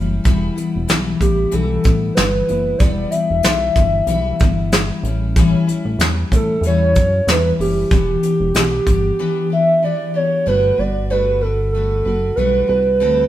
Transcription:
Already playing: analog synth bass F#1, steel-string acoustic guitar G3 C#4 E4
0.24 analog synth bass E1, steel-string acoustic guitar E3 G3 B3 E4, kick, closed hi-hat
0.56 steel-string acoustic guitar G3 B3 E4, closed hi-hat
0.75 analog synth bass E1
0.88 analog synth bass B1, steel-string acoustic guitar E3 G3 B3 E4, snare, closed hi-hat
1.19 analog synth bass A1, steel-string acoustic guitar G3 B3 E4, soft synth lead G4, kick, closed hi-hat
1.51 analog synth bass B1, steel-string acoustic guitar E3 G3 B3 E4, soft synth lead A4, closed hi-hat
1.84 analog synth bass A1, steel-string acoustic guitar G3 B3 E4, kick, closed hi-hat
2.15 analog synth bass G1, steel-string acoustic guitar E3 G3, soft synth lead B4, snare, closed hi-hat
2.48 analog synth bass F#1, steel-string acoustic guitar G3 B3 E4, closed hi-hat
2.78 analog synth bass E1, steel-string acoustic guitar E3 G3 B3 E4, soft synth lead D5, kick, closed hi-hat
3.11 steel-string acoustic guitar G3 B3 E4, soft synth lead E5, closed hi-hat
3.30 analog synth bass E1
3.43 analog synth bass B1, steel-string acoustic guitar E3 G3 B3 E4, snare, closed hi-hat
3.76 analog synth bass G1, steel-string acoustic guitar G3 B3 E4, kick, snare, closed hi-hat
4.07 analog synth bass B1, steel-string acoustic guitar E3 G3 B3 E4, closed hi-hat
4.39 analog synth bass G1, steel-string acoustic guitar B3 E4, kick, closed hi-hat
4.44 steel-string acoustic guitar G3
4.72 steel-string acoustic guitar E3 G3 B3, snare, closed hi-hat
4.76 steel-string acoustic guitar E4
5.03 analog synth bass A1, steel-string acoustic guitar C#4 E4, closed hi-hat
5.07 steel-string acoustic guitar G3
5.36 steel-string acoustic guitar A2 E3 G3 C#4 E4, kick, closed hi-hat
5.67 steel-string acoustic guitar G3 C#4 E4, closed hi-hat
5.85 analog synth bass A1
5.99 analog synth bass E2, steel-string acoustic guitar E3 G3 C#4, snare, closed hi-hat
6.03 steel-string acoustic guitar E4
6.32 analog synth bass A2, steel-string acoustic guitar G3 C#4 E4, soft synth lead A4, kick, closed hi-hat
6.61 analog synth bass E2, steel-string acoustic guitar A2, closed hi-hat
6.65 steel-string acoustic guitar E3 G3 C#4 E4, soft synth lead C#5
6.95 analog synth bass F#2, steel-string acoustic guitar C#4 E4, kick, closed hi-hat
7.27 analog synth bass E2, steel-string acoustic guitar E3 G3 C#4 E4, soft synth lead B4, snare, closed hi-hat
7.58 analog synth bass F#1, steel-string acoustic guitar G3 C#4 E4, soft synth lead G4, open hi-hat
7.91 analog synth bass E1, steel-string acoustic guitar E3 B3 D4 G4, kick, closed hi-hat
8.23 steel-string acoustic guitar B3 D4 G4, closed hi-hat
8.40 analog synth bass E1
8.54 analog synth bass B1, steel-string acoustic guitar E3 B3 D4 G4, snare, closed hi-hat
8.86 analog synth bass G1, steel-string acoustic guitar B3 D4 G4, kick, closed hi-hat
9.19 steel-string acoustic guitar E3 B3 D4 G4
9.50 steel-string acoustic guitar B3 D4 G4, soft synth lead E5
9.82 steel-string acoustic guitar E3 B3 D4 G4, soft synth lead D5
10.14 steel-string acoustic guitar B3 D4 G4, soft synth lead C#5
10.46 analog synth bass G1, steel-string acoustic guitar G3 A3 D4 F#4 B4, soft synth lead B4
10.78 analog synth bass G1, steel-string acoustic guitar D4 F#4 B4, soft synth lead D5
11.10 steel-string acoustic guitar G3 A3 D4 F#4 B4, soft synth lead B4
11.41 steel-string acoustic guitar D4 F#4 B4, soft synth lead A4
11.72 steel-string acoustic guitar A3 D4, soft synth lead A4
11.77 steel-string acoustic guitar F#4 B4
12.05 analog synth bass F#1, steel-string acoustic guitar D4 F#4 B4
12.36 analog synth bass B1, steel-string acoustic guitar G3 A3 D4 F#4 B4, soft synth lead B4
12.68 analog synth bass C2, steel-string acoustic guitar D4 F#4 B4, soft synth lead B4
13.00 analog synth bass D2, steel-string acoustic guitar D3 G3 C4 G4 A4

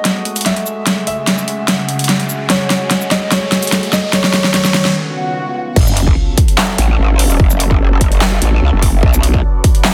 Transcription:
Already playing: ambient pad G#3 A3 F#4, grand piano D#5, riser
0.05 snare, closed hi-hat
0.25 closed hi-hat
0.36 closed hi-hat, shaker
0.41 closed hi-hat
0.46 grand piano E5, snare, closed hi-hat
0.56 closed hi-hat
0.66 shaker
0.86 ambient pad C#3 F#4, snare, closed hi-hat
1.07 grand piano E5, closed hi-hat
1.27 snare, closed hi-hat
1.38 shaker
1.48 closed hi-hat
1.68 snare, closed hi-hat
1.89 closed hi-hat
1.99 closed hi-hat
2.04 closed hi-hat
2.09 snare, closed hi-hat
2.20 closed hi-hat
2.29 shaker
2.50 ambient pad G#3 A3, grand piano C#5, snare, closed hi-hat
2.70 snare, closed hi-hat
2.91 snare, closed hi-hat
3.01 shaker
3.11 grand piano D#5, snare, closed hi-hat
3.31 grand piano C#5, snare, closed hi-hat
3.52 snare, closed hi-hat
3.63 closed hi-hat, shaker
3.67 closed hi-hat
3.72 snare, closed hi-hat
3.83 closed hi-hat
3.93 grand piano D#5, snare, shaker
4.13 ambient pad D#3 B3 C#4, grand piano C#5, snare, closed hi-hat
4.24 snare
4.33 snare, closed hi-hat
4.44 snare
4.54 grand piano C#5, snare, closed hi-hat
4.65 snare, shaker
4.74 snare, closed hi-hat
4.85 snare
4.95 ambient pad C#3 F4, swell
5.76 wobble bass F#1, ambient pad F#3 C#4 A4, kick, crash, sub drop
5.87 shaker
5.97 closed hi-hat
6.07 kick
6.38 kick, closed hi-hat
6.48 closed hi-hat
6.58 snare, clap
6.78 wobble bass A1, closed hi-hat
6.99 wobble bass G#1
7.19 open hi-hat
7.30 shaker
7.40 wobble bass F#1, kick
7.50 shaker
7.60 closed hi-hat
7.71 kick
7.80 wobble bass F#1
8.01 kick, closed hi-hat
8.12 closed hi-hat
8.21 snare, clap
8.42 wobble bass A1, closed hi-hat
8.62 wobble bass C#2
8.73 wobble bass F#1
8.82 kick, open hi-hat
9.03 wobble bass B1, ambient pad B3 F#4 D5, kick
9.14 shaker
9.23 closed hi-hat
9.34 kick
9.64 kick, closed hi-hat
9.75 closed hi-hat
9.84 snare, clap

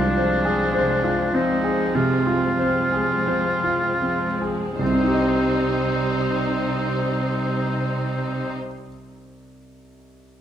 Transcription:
Already playing: grand piano C2 F4, cello section C3, viola section F3 G#3, violin section C4, oboe D4
0.17 viola section F3 G#3, violin section C4, grand piano C5
0.45 grand piano G#4
0.74 cello section C3, grand piano C5
1.04 grand piano F4
1.34 viola section F3 G#3, grand piano C4, violin section C4, oboe D#4
1.64 grand piano G#4
1.95 grand piano C3, cello section C3, oboe F4
2.27 grand piano F4
2.59 viola section F3 G#3, violin section C4, grand piano C5
2.92 grand piano G#4
3.27 cello section C3, grand piano C5
3.64 grand piano F4
4.02 viola section F3 G#3, grand piano C4, violin section C4
4.42 grand piano G#4
4.79 grand piano C2, cello section C3, viola section G3 D#4, oboe C4, violin section D#4 C5
4.87 grand piano C3
4.94 grand piano C4
5.00 grand piano D#4
5.07 grand piano G4
5.14 grand piano D#5

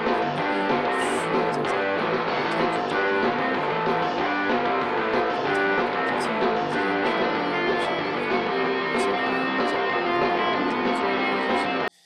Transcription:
Already playing: picked electric bass A1, overdriven electric guitar A2 E3 A3
0.06 snare, open hi-hat
0.22 picked electric bass G1, overdriven electric guitar G2 D3, crash
0.38 picked electric bass G2, overdriven electric guitar G3 D4 G4, kick
0.53 open hi-hat
0.69 picked electric bass G1, overdriven electric guitar G2 D3 G3, snare, open hi-hat
0.85 picked electric bass C2, overdriven electric guitar C3 G3 C4, kick, open hi-hat
1.01 picked electric bass G1, overdriven electric guitar G2 D3 G3, kick, open hi-hat
1.17 picked electric bass A1, overdriven electric guitar A2 E3 A3, kick, open hi-hat
1.33 snare, open hi-hat
1.49 picked electric bass G1, overdriven electric guitar G2 D3, open hi-hat
1.65 picked electric bass G2, overdriven electric guitar G3 D4 G4, kick, open hi-hat
1.81 open hi-hat
1.95 picked electric bass A1, overdriven electric guitar A2 E3 A3, snare
2.12 snare
2.28 picked electric bass G1, overdriven electric guitar G2 D3 G3, kick, splash, crash
2.44 picked electric bass A1, overdriven electric guitar A2 E3 A3, open hi-hat
2.59 snare, open hi-hat
2.75 picked electric bass G1, overdriven electric guitar G2 D3, crash
2.91 picked electric bass G2, overdriven electric guitar G3 D4 G4, kick
3.07 open hi-hat
3.22 picked electric bass G1, overdriven electric guitar G2 D3 G3, snare, open hi-hat
3.39 picked electric bass C2, overdriven electric guitar C3 G3 C4, kick, open hi-hat
3.54 picked electric bass G1, overdriven electric guitar G2 D3 G3, kick, open hi-hat
3.70 picked electric bass A1, overdriven electric guitar A2 E3 A3, kick, open hi-hat
3.86 snare, open hi-hat
4.02 picked electric bass G1, overdriven electric guitar G2 D3, crash
4.18 picked electric bass G2, overdriven electric guitar G3 D4 G4, kick
4.34 open hi-hat
4.49 picked electric bass G1, overdriven electric guitar G2 D3 G3, snare, open hi-hat
4.65 picked electric bass C2, overdriven electric guitar C3 G3 C4, kick, open hi-hat
4.81 picked electric bass G1, overdriven electric guitar G2 D3 G3, kick, open hi-hat
4.97 picked electric bass A1, overdriven electric guitar A2 E3 A3, kick, open hi-hat
5.13 snare, open hi-hat
5.29 picked electric bass G1, overdriven electric guitar G2 D3, crash
5.45 picked electric bass G2, overdriven electric guitar G3 D4 G4, kick
5.61 open hi-hat
5.77 picked electric bass G1, overdriven electric guitar G2 D3 G3, snare, open hi-hat
5.93 picked electric bass C2, overdriven electric guitar C3 G3 C4, kick, open hi-hat
6.09 picked electric bass G1, overdriven electric guitar G2 D3 G3, kick, open hi-hat
6.25 picked electric bass A1, overdriven electric guitar A2 E3 A3, kick, open hi-hat
6.41 snare, open hi-hat
6.56 picked electric bass G1, overdriven electric guitar G2 D3, crash
6.72 picked electric bass G2, overdriven electric guitar G3 D4 G4, snare
7.04 picked electric bass A1, overdriven electric guitar A2 E3 A3, lead electric guitar E4 E5, snare
7.19 lead electric guitar D4 D5, snare
7.35 picked electric bass G1, overdriven electric guitar G2 D3 G3, kick, open hi-hat
7.52 overdriven electric guitar G2 D3 G3, lead electric guitar F4 F5
7.67 picked electric bass G1, overdriven electric guitar G2 D3 G3, snare, open hi-hat
7.82 picked electric bass G1, overdriven electric guitar G2 D3 G3, lead electric guitar E4 E5, kick
7.98 picked electric bass G1, overdriven electric guitar G2 D3 G3, lead electric guitar D4 D5, kick, open hi-hat
8.14 picked electric bass G1, overdriven electric guitar G2 D3 G3, lead electric guitar B3 B4
8.30 picked electric bass G1, overdriven electric guitar G2 D3 G3, lead electric guitar A3 A4, snare, open hi-hat
8.46 picked electric bass C2, overdriven electric guitar C3 G3 C4, lead electric guitar G3 G4, kick
8.63 picked electric bass C2, overdriven electric guitar C3 G3 C4, lead electric guitar G4, open hi-hat
8.67 lead electric guitar G3
8.79 picked electric bass C2, overdriven electric guitar C3 G3 C4
8.94 picked electric bass G2, overdriven electric guitar C3 G3 C4, snare, open hi-hat
9.10 picked electric bass C2, overdriven electric guitar C3 G3 C4, lead electric guitar C4 C5, kick
9.26 picked electric bass C2, overdriven electric guitar C3 G3 C4, kick, open hi-hat
9.43 picked electric bass C2, overdriven electric guitar C3 G3 C4
9.58 picked electric bass C2, overdriven electric guitar C3 G3 C4, lead electric guitar D4 D5, snare, open hi-hat
9.74 picked electric bass C2, overdriven electric guitar C3 G3 C4, lead electric guitar C4 C5, kick
9.89 picked electric bass F1, overdriven electric guitar F2 C3 F3, kick, open hi-hat
10.06 overdriven electric guitar F2 C3 F3, lead electric guitar F4 F5
10.21 picked electric bass F1, overdriven electric guitar F2 C3 F3, snare, open hi-hat
10.37 picked electric bass F1, overdriven electric guitar F2 C3 F3, lead electric guitar E4 E5, kick
10.53 picked electric bass F1, overdriven electric guitar F2 C3 F3, lead electric guitar D4 D5, kick, open hi-hat
10.69 picked electric bass F1, overdriven electric guitar F2 C3 F3, lead electric guitar B3 B4
10.85 picked electric bass B1, overdriven electric guitar F2 C3 F3, lead electric guitar A3 A4, snare, open hi-hat
11.01 picked electric bass C2, overdriven electric guitar C3 G3 C4, lead electric guitar G3 G4, kick
11.17 picked electric bass C2, overdriven electric guitar C3 G3 C4, lead electric guitar G3 G4, open hi-hat
11.33 picked electric bass C2, overdriven electric guitar C3 G3 C4
11.49 picked electric bass G2, overdriven electric guitar C3 G3 C4, snare, open hi-hat
11.64 picked electric bass C2, overdriven electric guitar C3 G3 C4, lead electric guitar C4 C5, kick
11.80 picked electric bass C2, overdriven electric guitar C3 G3 C4, kick, open hi-hat

